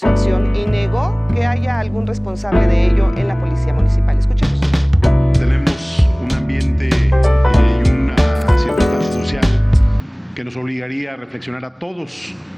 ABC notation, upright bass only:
X:1
M:4/4
L:1/16
Q:"Swing 16ths" 1/4=96
K:G
V:1 name="Upright bass" clef=bass
G,,,3 z A,,,4 F,,,4 _A,,,4 | G,,,3 z B,,,4 G,,,4 ^C,,4 | C,,3 z E,,4 D,,4 C,,4 | B,,,3 z D,,4 E,,3 z ^G,,,4 |]